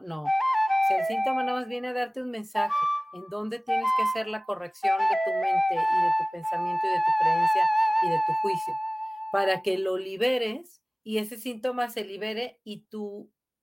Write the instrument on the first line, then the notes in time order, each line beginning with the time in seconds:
quena
0.26 G5
0.41 C6
0.54 A5
0.69 G5
0.98 E5
1.12 G5
2.55 A5
2.69 D6
3.68 G5
3.83 C6
4.83 G5
4.98 A5
5.13 E5
5.43 G5
5.76 A5
6.43 A5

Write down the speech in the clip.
No, sea, el síntoma nada más viene a darte un mensaje en dónde tienes que hacer la corrección de tu mente y de tu pensamiento y de tu creencia y de tu juicio, para que lo liberes y ese síntoma se libere y tu